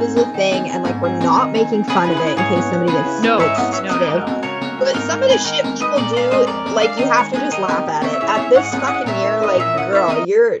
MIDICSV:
0, 0, Header, 1, 5, 480
1, 0, Start_track
1, 0, Tempo, 341880
1, 1192, Time_signature, 6, 3, 24, 8
1, 14391, End_track
2, 0, Start_track
2, 0, Title_t, "Mandolin"
2, 0, Program_c, 0, 25
2, 2662, Note_on_c, 0, 71, 93
2, 2743, Note_off_c, 0, 71, 0
2, 2760, Note_on_c, 0, 71, 71
2, 2850, Note_off_c, 0, 71, 0
2, 2867, Note_on_c, 0, 71, 70
2, 2956, Note_off_c, 0, 71, 0
2, 2971, Note_on_c, 0, 71, 66
2, 3029, Note_off_c, 0, 71, 0
2, 3046, Note_on_c, 0, 71, 80
2, 3142, Note_off_c, 0, 71, 0
2, 3181, Note_on_c, 0, 71, 81
2, 3260, Note_off_c, 0, 71, 0
2, 3346, Note_on_c, 0, 73, 102
2, 4007, Note_off_c, 0, 73, 0
2, 4037, Note_on_c, 0, 71, 86
2, 4713, Note_off_c, 0, 71, 0
2, 4766, Note_on_c, 0, 73, 87
2, 4771, Note_on_c, 0, 76, 84
2, 5016, Note_off_c, 0, 76, 0
2, 5022, Note_on_c, 0, 78, 81
2, 5231, Note_off_c, 0, 78, 0
2, 5237, Note_on_c, 0, 76, 91
2, 5287, Note_off_c, 0, 73, 0
2, 5307, Note_off_c, 0, 76, 0
2, 5466, Note_on_c, 0, 75, 93
2, 6161, Note_off_c, 0, 75, 0
2, 6214, Note_on_c, 0, 73, 83
2, 6929, Note_off_c, 0, 73, 0
2, 6934, Note_on_c, 0, 70, 90
2, 7401, Note_off_c, 0, 70, 0
2, 7434, Note_on_c, 0, 71, 80
2, 7656, Note_off_c, 0, 71, 0
2, 7661, Note_on_c, 0, 70, 81
2, 8159, Note_off_c, 0, 70, 0
2, 8165, Note_on_c, 0, 75, 90
2, 8374, Note_off_c, 0, 75, 0
2, 8392, Note_on_c, 0, 74, 91
2, 8656, Note_on_c, 0, 77, 94
2, 8658, Note_off_c, 0, 74, 0
2, 8863, Note_off_c, 0, 77, 0
2, 8866, Note_on_c, 0, 75, 92
2, 9076, Note_off_c, 0, 75, 0
2, 9082, Note_on_c, 0, 74, 87
2, 9565, Note_on_c, 0, 77, 86
2, 9594, Note_off_c, 0, 74, 0
2, 9788, Note_off_c, 0, 77, 0
2, 9813, Note_on_c, 0, 75, 88
2, 10059, Note_off_c, 0, 75, 0
2, 10079, Note_on_c, 0, 73, 85
2, 10149, Note_off_c, 0, 73, 0
2, 10326, Note_on_c, 0, 71, 79
2, 10531, Note_off_c, 0, 71, 0
2, 10551, Note_on_c, 0, 75, 91
2, 11006, Note_off_c, 0, 75, 0
2, 11285, Note_on_c, 0, 76, 77
2, 11394, Note_off_c, 0, 76, 0
2, 11415, Note_on_c, 0, 76, 61
2, 11507, Note_off_c, 0, 76, 0
2, 11524, Note_on_c, 0, 76, 69
2, 11608, Note_off_c, 0, 76, 0
2, 11624, Note_on_c, 0, 76, 64
2, 11710, Note_off_c, 0, 76, 0
2, 11727, Note_on_c, 0, 76, 71
2, 11802, Note_off_c, 0, 76, 0
2, 11819, Note_on_c, 0, 76, 70
2, 11914, Note_off_c, 0, 76, 0
2, 12007, Note_on_c, 0, 78, 90
2, 12107, Note_off_c, 0, 78, 0
2, 12137, Note_on_c, 0, 78, 64
2, 12226, Note_off_c, 0, 78, 0
2, 12243, Note_on_c, 0, 78, 66
2, 12330, Note_off_c, 0, 78, 0
2, 12355, Note_on_c, 0, 78, 59
2, 12434, Note_off_c, 0, 78, 0
2, 12456, Note_on_c, 0, 78, 73
2, 12534, Note_off_c, 0, 78, 0
2, 12555, Note_on_c, 0, 78, 64
2, 12633, Note_off_c, 0, 78, 0
2, 12750, Note_on_c, 0, 76, 86
2, 13235, Note_off_c, 0, 76, 0
2, 13243, Note_on_c, 0, 75, 77
2, 13435, Note_off_c, 0, 75, 0
2, 13475, Note_on_c, 0, 76, 96
2, 13720, Note_off_c, 0, 76, 0
2, 13726, Note_on_c, 0, 78, 79
2, 13942, Note_off_c, 0, 78, 0
2, 13966, Note_on_c, 0, 76, 91
2, 14175, Note_off_c, 0, 76, 0
2, 14180, Note_on_c, 0, 75, 90
2, 14391, Note_off_c, 0, 75, 0
2, 14391, End_track
3, 0, Start_track
3, 0, Title_t, "Mandolin"
3, 0, Program_c, 1, 25
3, 2664, Note_on_c, 1, 68, 89
3, 2752, Note_off_c, 1, 68, 0
3, 2794, Note_on_c, 1, 68, 63
3, 2860, Note_off_c, 1, 68, 0
3, 2877, Note_on_c, 1, 68, 64
3, 2961, Note_off_c, 1, 68, 0
3, 3001, Note_on_c, 1, 68, 59
3, 3061, Note_off_c, 1, 68, 0
3, 3078, Note_on_c, 1, 68, 71
3, 3159, Note_off_c, 1, 68, 0
3, 3180, Note_on_c, 1, 68, 57
3, 3259, Note_off_c, 1, 68, 0
3, 3326, Note_on_c, 1, 68, 96
3, 3996, Note_off_c, 1, 68, 0
3, 4058, Note_on_c, 1, 68, 79
3, 4725, Note_off_c, 1, 68, 0
3, 4740, Note_on_c, 1, 68, 67
3, 4986, Note_on_c, 1, 75, 75
3, 5220, Note_off_c, 1, 75, 0
3, 5225, Note_on_c, 1, 73, 64
3, 5272, Note_off_c, 1, 68, 0
3, 5295, Note_off_c, 1, 73, 0
3, 5465, Note_on_c, 1, 70, 80
3, 6160, Note_off_c, 1, 70, 0
3, 6219, Note_on_c, 1, 70, 75
3, 6897, Note_off_c, 1, 70, 0
3, 6941, Note_on_c, 1, 63, 72
3, 7404, Note_off_c, 1, 63, 0
3, 7447, Note_on_c, 1, 68, 68
3, 7638, Note_off_c, 1, 68, 0
3, 7643, Note_on_c, 1, 63, 70
3, 8111, Note_off_c, 1, 63, 0
3, 8145, Note_on_c, 1, 71, 78
3, 8361, Note_off_c, 1, 71, 0
3, 8367, Note_on_c, 1, 70, 82
3, 8606, Note_off_c, 1, 70, 0
3, 8612, Note_on_c, 1, 74, 74
3, 8839, Note_off_c, 1, 74, 0
3, 8856, Note_on_c, 1, 72, 75
3, 9075, Note_off_c, 1, 72, 0
3, 9093, Note_on_c, 1, 70, 79
3, 9550, Note_off_c, 1, 70, 0
3, 9572, Note_on_c, 1, 74, 75
3, 9780, Note_off_c, 1, 74, 0
3, 9786, Note_on_c, 1, 70, 72
3, 10044, Note_off_c, 1, 70, 0
3, 10061, Note_on_c, 1, 70, 62
3, 10131, Note_off_c, 1, 70, 0
3, 10310, Note_on_c, 1, 68, 57
3, 10523, Note_off_c, 1, 68, 0
3, 10554, Note_on_c, 1, 70, 76
3, 11008, Note_off_c, 1, 70, 0
3, 11268, Note_on_c, 1, 73, 73
3, 11375, Note_off_c, 1, 73, 0
3, 11410, Note_on_c, 1, 73, 49
3, 11500, Note_off_c, 1, 73, 0
3, 11516, Note_on_c, 1, 73, 50
3, 11605, Note_off_c, 1, 73, 0
3, 11631, Note_on_c, 1, 73, 48
3, 11707, Note_off_c, 1, 73, 0
3, 11724, Note_on_c, 1, 73, 71
3, 11807, Note_off_c, 1, 73, 0
3, 11825, Note_on_c, 1, 73, 51
3, 11908, Note_off_c, 1, 73, 0
3, 12017, Note_on_c, 1, 73, 67
3, 12104, Note_off_c, 1, 73, 0
3, 12110, Note_on_c, 1, 75, 51
3, 12215, Note_off_c, 1, 75, 0
3, 12231, Note_on_c, 1, 75, 59
3, 12324, Note_off_c, 1, 75, 0
3, 12338, Note_on_c, 1, 75, 49
3, 12425, Note_off_c, 1, 75, 0
3, 12467, Note_on_c, 1, 75, 63
3, 12527, Note_off_c, 1, 75, 0
3, 12544, Note_on_c, 1, 75, 51
3, 12627, Note_off_c, 1, 75, 0
3, 12735, Note_on_c, 1, 73, 81
3, 13179, Note_off_c, 1, 73, 0
3, 13225, Note_on_c, 1, 71, 70
3, 13426, Note_off_c, 1, 71, 0
3, 13443, Note_on_c, 1, 73, 68
3, 13680, Note_off_c, 1, 73, 0
3, 13708, Note_on_c, 1, 75, 62
3, 13911, Note_off_c, 1, 75, 0
3, 13933, Note_on_c, 1, 73, 64
3, 14137, Note_off_c, 1, 73, 0
3, 14193, Note_on_c, 1, 70, 81
3, 14391, Note_off_c, 1, 70, 0
3, 14391, End_track
4, 0, Start_track
4, 0, Title_t, "Nylon-string guitar"
4, 0, Program_c, 2, 24
4, 0, Note_on_c, 2, 44, 60
4, 0, Note_on_c, 2, 60, 50
4, 0, Note_on_c, 2, 63, 49
4, 0, Note_on_c, 2, 68, 52
4, 212, Note_off_c, 2, 60, 0
4, 212, Note_off_c, 2, 63, 0
4, 219, Note_off_c, 2, 44, 0
4, 220, Note_off_c, 2, 68, 0
4, 228, Note_on_c, 2, 60, 43
4, 232, Note_on_c, 2, 63, 46
4, 237, Note_on_c, 2, 68, 51
4, 478, Note_on_c, 2, 51, 67
4, 628, Note_off_c, 2, 60, 0
4, 628, Note_off_c, 2, 63, 0
4, 633, Note_off_c, 2, 68, 0
4, 728, Note_on_c, 2, 60, 47
4, 735, Note_on_c, 2, 63, 44
4, 741, Note_on_c, 2, 68, 56
4, 946, Note_off_c, 2, 60, 0
4, 948, Note_off_c, 2, 63, 0
4, 952, Note_off_c, 2, 51, 0
4, 955, Note_off_c, 2, 68, 0
4, 961, Note_on_c, 2, 60, 48
4, 969, Note_on_c, 2, 63, 41
4, 972, Note_on_c, 2, 68, 49
4, 1201, Note_on_c, 2, 44, 71
4, 1357, Note_off_c, 2, 60, 0
4, 1359, Note_off_c, 2, 63, 0
4, 1363, Note_off_c, 2, 68, 0
4, 1446, Note_on_c, 2, 60, 53
4, 1457, Note_on_c, 2, 63, 49
4, 1465, Note_on_c, 2, 68, 62
4, 1666, Note_off_c, 2, 60, 0
4, 1673, Note_off_c, 2, 63, 0
4, 1673, Note_off_c, 2, 68, 0
4, 1674, Note_off_c, 2, 44, 0
4, 1683, Note_on_c, 2, 60, 54
4, 1688, Note_on_c, 2, 63, 43
4, 1693, Note_on_c, 2, 68, 59
4, 1928, Note_on_c, 2, 51, 73
4, 2074, Note_off_c, 2, 60, 0
4, 2078, Note_off_c, 2, 63, 0
4, 2078, Note_off_c, 2, 68, 0
4, 2180, Note_on_c, 2, 60, 46
4, 2188, Note_on_c, 2, 63, 46
4, 2194, Note_on_c, 2, 68, 63
4, 2393, Note_off_c, 2, 51, 0
4, 2399, Note_off_c, 2, 60, 0
4, 2402, Note_off_c, 2, 63, 0
4, 2402, Note_off_c, 2, 68, 0
4, 2412, Note_on_c, 2, 60, 53
4, 2422, Note_on_c, 2, 63, 49
4, 2430, Note_on_c, 2, 68, 50
4, 2591, Note_off_c, 2, 60, 0
4, 2592, Note_off_c, 2, 63, 0
4, 2593, Note_off_c, 2, 68, 0
4, 2638, Note_on_c, 2, 49, 81
4, 2894, Note_on_c, 2, 61, 50
4, 2902, Note_on_c, 2, 59, 54
4, 2903, Note_on_c, 2, 64, 61
4, 3080, Note_off_c, 2, 59, 0
4, 3097, Note_off_c, 2, 64, 0
4, 3097, Note_on_c, 2, 59, 53
4, 3098, Note_off_c, 2, 61, 0
4, 3105, Note_off_c, 2, 49, 0
4, 3112, Note_on_c, 2, 61, 45
4, 3117, Note_on_c, 2, 64, 59
4, 3312, Note_on_c, 2, 44, 73
4, 3494, Note_off_c, 2, 59, 0
4, 3504, Note_off_c, 2, 61, 0
4, 3504, Note_off_c, 2, 64, 0
4, 3572, Note_on_c, 2, 59, 49
4, 3582, Note_on_c, 2, 61, 46
4, 3584, Note_on_c, 2, 64, 53
4, 3787, Note_off_c, 2, 59, 0
4, 3787, Note_off_c, 2, 61, 0
4, 3795, Note_off_c, 2, 64, 0
4, 3798, Note_off_c, 2, 44, 0
4, 3803, Note_on_c, 2, 61, 45
4, 3808, Note_on_c, 2, 59, 53
4, 3812, Note_on_c, 2, 64, 53
4, 4036, Note_on_c, 2, 49, 66
4, 4203, Note_off_c, 2, 59, 0
4, 4203, Note_off_c, 2, 61, 0
4, 4208, Note_off_c, 2, 64, 0
4, 4267, Note_on_c, 2, 59, 51
4, 4275, Note_on_c, 2, 61, 46
4, 4283, Note_on_c, 2, 64, 58
4, 4489, Note_off_c, 2, 59, 0
4, 4491, Note_off_c, 2, 61, 0
4, 4499, Note_off_c, 2, 64, 0
4, 4506, Note_on_c, 2, 61, 41
4, 4510, Note_on_c, 2, 59, 48
4, 4516, Note_on_c, 2, 64, 47
4, 4519, Note_off_c, 2, 49, 0
4, 4749, Note_on_c, 2, 44, 65
4, 4917, Note_off_c, 2, 59, 0
4, 4918, Note_off_c, 2, 61, 0
4, 4923, Note_off_c, 2, 64, 0
4, 5033, Note_on_c, 2, 61, 42
4, 5038, Note_on_c, 2, 59, 41
4, 5044, Note_on_c, 2, 64, 50
4, 5242, Note_off_c, 2, 61, 0
4, 5243, Note_off_c, 2, 44, 0
4, 5243, Note_off_c, 2, 59, 0
4, 5249, Note_off_c, 2, 64, 0
4, 5258, Note_on_c, 2, 61, 42
4, 5263, Note_on_c, 2, 59, 44
4, 5265, Note_on_c, 2, 64, 53
4, 5449, Note_off_c, 2, 61, 0
4, 5450, Note_off_c, 2, 59, 0
4, 5453, Note_off_c, 2, 64, 0
4, 5483, Note_on_c, 2, 42, 64
4, 5751, Note_on_c, 2, 56, 49
4, 5757, Note_on_c, 2, 58, 44
4, 5768, Note_on_c, 2, 66, 49
4, 5976, Note_off_c, 2, 42, 0
4, 5980, Note_off_c, 2, 56, 0
4, 5983, Note_off_c, 2, 58, 0
4, 5989, Note_off_c, 2, 66, 0
4, 5994, Note_on_c, 2, 56, 43
4, 6004, Note_on_c, 2, 58, 38
4, 6005, Note_on_c, 2, 66, 46
4, 6227, Note_on_c, 2, 49, 62
4, 6394, Note_off_c, 2, 56, 0
4, 6396, Note_off_c, 2, 58, 0
4, 6399, Note_off_c, 2, 66, 0
4, 6474, Note_on_c, 2, 56, 40
4, 6483, Note_on_c, 2, 58, 43
4, 6483, Note_on_c, 2, 66, 50
4, 6686, Note_off_c, 2, 56, 0
4, 6689, Note_off_c, 2, 58, 0
4, 6701, Note_off_c, 2, 66, 0
4, 6701, Note_on_c, 2, 56, 41
4, 6707, Note_off_c, 2, 49, 0
4, 6708, Note_on_c, 2, 58, 41
4, 6718, Note_on_c, 2, 66, 48
4, 6895, Note_off_c, 2, 56, 0
4, 6897, Note_off_c, 2, 58, 0
4, 6904, Note_off_c, 2, 66, 0
4, 6927, Note_on_c, 2, 44, 67
4, 7178, Note_on_c, 2, 56, 49
4, 7187, Note_on_c, 2, 58, 47
4, 7199, Note_on_c, 2, 63, 56
4, 7388, Note_off_c, 2, 56, 0
4, 7395, Note_off_c, 2, 58, 0
4, 7399, Note_off_c, 2, 63, 0
4, 7405, Note_on_c, 2, 56, 45
4, 7411, Note_on_c, 2, 58, 42
4, 7417, Note_off_c, 2, 44, 0
4, 7419, Note_on_c, 2, 63, 52
4, 7643, Note_on_c, 2, 51, 59
4, 7812, Note_off_c, 2, 56, 0
4, 7816, Note_off_c, 2, 58, 0
4, 7819, Note_off_c, 2, 63, 0
4, 7897, Note_on_c, 2, 56, 44
4, 7912, Note_on_c, 2, 58, 45
4, 7921, Note_on_c, 2, 63, 45
4, 8123, Note_off_c, 2, 56, 0
4, 8128, Note_off_c, 2, 58, 0
4, 8131, Note_off_c, 2, 51, 0
4, 8135, Note_off_c, 2, 63, 0
4, 8139, Note_on_c, 2, 56, 46
4, 8146, Note_on_c, 2, 58, 47
4, 8152, Note_on_c, 2, 63, 54
4, 8330, Note_off_c, 2, 56, 0
4, 8332, Note_off_c, 2, 58, 0
4, 8337, Note_off_c, 2, 63, 0
4, 8389, Note_on_c, 2, 46, 65
4, 8640, Note_on_c, 2, 56, 50
4, 8650, Note_on_c, 2, 58, 48
4, 8651, Note_on_c, 2, 62, 52
4, 8861, Note_off_c, 2, 46, 0
4, 8861, Note_off_c, 2, 58, 0
4, 8861, Note_off_c, 2, 62, 0
4, 8862, Note_off_c, 2, 56, 0
4, 8877, Note_on_c, 2, 56, 50
4, 8880, Note_on_c, 2, 58, 43
4, 8885, Note_on_c, 2, 62, 48
4, 9101, Note_on_c, 2, 41, 66
4, 9267, Note_off_c, 2, 56, 0
4, 9267, Note_off_c, 2, 58, 0
4, 9267, Note_off_c, 2, 62, 0
4, 9362, Note_on_c, 2, 56, 45
4, 9375, Note_on_c, 2, 62, 54
4, 9377, Note_on_c, 2, 58, 41
4, 9572, Note_off_c, 2, 56, 0
4, 9575, Note_off_c, 2, 41, 0
4, 9576, Note_off_c, 2, 58, 0
4, 9587, Note_off_c, 2, 62, 0
4, 9588, Note_on_c, 2, 56, 42
4, 9594, Note_on_c, 2, 58, 42
4, 9603, Note_on_c, 2, 62, 52
4, 9771, Note_off_c, 2, 56, 0
4, 9774, Note_off_c, 2, 58, 0
4, 9780, Note_off_c, 2, 62, 0
4, 9817, Note_on_c, 2, 51, 69
4, 10086, Note_on_c, 2, 56, 43
4, 10095, Note_on_c, 2, 63, 50
4, 10096, Note_on_c, 2, 58, 41
4, 10293, Note_off_c, 2, 51, 0
4, 10304, Note_off_c, 2, 56, 0
4, 10321, Note_off_c, 2, 58, 0
4, 10321, Note_off_c, 2, 63, 0
4, 10321, Note_on_c, 2, 56, 44
4, 10337, Note_on_c, 2, 58, 40
4, 10340, Note_on_c, 2, 63, 53
4, 10499, Note_off_c, 2, 56, 0
4, 10509, Note_off_c, 2, 58, 0
4, 10510, Note_off_c, 2, 63, 0
4, 10535, Note_on_c, 2, 51, 64
4, 10785, Note_on_c, 2, 58, 44
4, 10792, Note_on_c, 2, 63, 38
4, 10797, Note_on_c, 2, 67, 50
4, 11017, Note_off_c, 2, 51, 0
4, 11020, Note_off_c, 2, 58, 0
4, 11023, Note_off_c, 2, 63, 0
4, 11030, Note_off_c, 2, 67, 0
4, 11035, Note_on_c, 2, 58, 44
4, 11046, Note_on_c, 2, 63, 38
4, 11047, Note_on_c, 2, 67, 50
4, 11221, Note_off_c, 2, 58, 0
4, 11223, Note_off_c, 2, 63, 0
4, 11227, Note_off_c, 2, 67, 0
4, 11259, Note_on_c, 2, 49, 62
4, 11530, Note_on_c, 2, 61, 48
4, 11541, Note_on_c, 2, 64, 41
4, 11542, Note_on_c, 2, 68, 47
4, 11740, Note_off_c, 2, 61, 0
4, 11744, Note_off_c, 2, 49, 0
4, 11748, Note_off_c, 2, 64, 0
4, 11751, Note_off_c, 2, 68, 0
4, 11757, Note_on_c, 2, 61, 48
4, 11764, Note_on_c, 2, 64, 46
4, 11770, Note_on_c, 2, 68, 56
4, 11981, Note_on_c, 2, 44, 63
4, 12154, Note_off_c, 2, 61, 0
4, 12159, Note_off_c, 2, 64, 0
4, 12161, Note_off_c, 2, 68, 0
4, 12242, Note_on_c, 2, 61, 45
4, 12250, Note_on_c, 2, 64, 37
4, 12251, Note_on_c, 2, 68, 49
4, 12439, Note_off_c, 2, 64, 0
4, 12445, Note_off_c, 2, 61, 0
4, 12455, Note_off_c, 2, 68, 0
4, 12456, Note_on_c, 2, 64, 41
4, 12462, Note_on_c, 2, 61, 43
4, 12464, Note_off_c, 2, 44, 0
4, 12472, Note_on_c, 2, 68, 51
4, 12650, Note_off_c, 2, 64, 0
4, 12653, Note_off_c, 2, 61, 0
4, 12660, Note_off_c, 2, 68, 0
4, 12686, Note_on_c, 2, 46, 69
4, 12940, Note_on_c, 2, 61, 49
4, 12955, Note_on_c, 2, 64, 49
4, 12958, Note_on_c, 2, 70, 55
4, 13174, Note_off_c, 2, 46, 0
4, 13175, Note_off_c, 2, 61, 0
4, 13176, Note_off_c, 2, 64, 0
4, 13181, Note_off_c, 2, 70, 0
4, 13191, Note_on_c, 2, 61, 48
4, 13196, Note_on_c, 2, 64, 42
4, 13198, Note_on_c, 2, 70, 51
4, 13402, Note_on_c, 2, 46, 67
4, 13587, Note_off_c, 2, 61, 0
4, 13587, Note_off_c, 2, 64, 0
4, 13591, Note_off_c, 2, 70, 0
4, 13663, Note_on_c, 2, 61, 42
4, 13670, Note_on_c, 2, 64, 41
4, 13677, Note_on_c, 2, 70, 50
4, 13889, Note_off_c, 2, 46, 0
4, 13890, Note_off_c, 2, 61, 0
4, 13902, Note_off_c, 2, 64, 0
4, 13907, Note_on_c, 2, 61, 49
4, 13909, Note_off_c, 2, 70, 0
4, 13918, Note_on_c, 2, 64, 44
4, 13925, Note_on_c, 2, 70, 46
4, 14093, Note_off_c, 2, 61, 0
4, 14100, Note_off_c, 2, 64, 0
4, 14104, Note_off_c, 2, 70, 0
4, 14118, Note_on_c, 2, 51, 69
4, 14391, Note_off_c, 2, 51, 0
4, 14391, End_track
5, 0, Start_track
5, 0, Title_t, "Riq"
5, 230, Note_on_c, 9, 54, 68
5, 371, Note_off_c, 9, 54, 0
5, 723, Note_on_c, 9, 54, 60
5, 864, Note_off_c, 9, 54, 0
5, 1189, Note_on_c, 9, 54, 62
5, 1330, Note_off_c, 9, 54, 0
5, 1694, Note_on_c, 9, 54, 57
5, 1834, Note_off_c, 9, 54, 0
5, 2176, Note_on_c, 9, 54, 57
5, 2316, Note_off_c, 9, 54, 0
5, 2634, Note_on_c, 9, 54, 60
5, 2774, Note_off_c, 9, 54, 0
5, 3590, Note_on_c, 9, 54, 55
5, 3731, Note_off_c, 9, 54, 0
5, 4041, Note_on_c, 9, 54, 58
5, 4182, Note_off_c, 9, 54, 0
5, 4529, Note_on_c, 9, 54, 61
5, 4669, Note_off_c, 9, 54, 0
5, 5024, Note_on_c, 9, 54, 61
5, 5165, Note_off_c, 9, 54, 0
5, 5260, Note_on_c, 9, 54, 17
5, 5400, Note_off_c, 9, 54, 0
5, 5488, Note_on_c, 9, 54, 62
5, 5628, Note_off_c, 9, 54, 0
5, 5994, Note_on_c, 9, 54, 61
5, 6134, Note_off_c, 9, 54, 0
5, 6478, Note_on_c, 9, 54, 52
5, 6619, Note_off_c, 9, 54, 0
5, 6941, Note_on_c, 9, 54, 56
5, 7081, Note_off_c, 9, 54, 0
5, 7444, Note_on_c, 9, 54, 56
5, 7585, Note_off_c, 9, 54, 0
5, 7920, Note_on_c, 9, 54, 60
5, 8061, Note_off_c, 9, 54, 0
5, 8381, Note_on_c, 9, 54, 61
5, 8522, Note_off_c, 9, 54, 0
5, 8875, Note_on_c, 9, 54, 56
5, 9015, Note_off_c, 9, 54, 0
5, 9353, Note_on_c, 9, 54, 52
5, 9493, Note_off_c, 9, 54, 0
5, 9814, Note_on_c, 9, 54, 56
5, 9954, Note_off_c, 9, 54, 0
5, 10301, Note_on_c, 9, 54, 56
5, 10441, Note_off_c, 9, 54, 0
5, 10529, Note_on_c, 9, 54, 15
5, 10669, Note_off_c, 9, 54, 0
5, 10788, Note_on_c, 9, 54, 58
5, 10929, Note_off_c, 9, 54, 0
5, 11255, Note_on_c, 9, 54, 59
5, 11395, Note_off_c, 9, 54, 0
5, 11754, Note_on_c, 9, 54, 52
5, 11895, Note_off_c, 9, 54, 0
5, 12255, Note_on_c, 9, 54, 62
5, 12395, Note_off_c, 9, 54, 0
5, 12723, Note_on_c, 9, 54, 59
5, 12864, Note_off_c, 9, 54, 0
5, 14153, Note_on_c, 9, 54, 59
5, 14293, Note_off_c, 9, 54, 0
5, 14391, End_track
0, 0, End_of_file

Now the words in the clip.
is a thing, and like, we're not making fun of it in case somebody gets No, like no, no, sensitive. no. But some of the shit people do, like, you have to just laugh at it. At this fucking year, like, girl, you're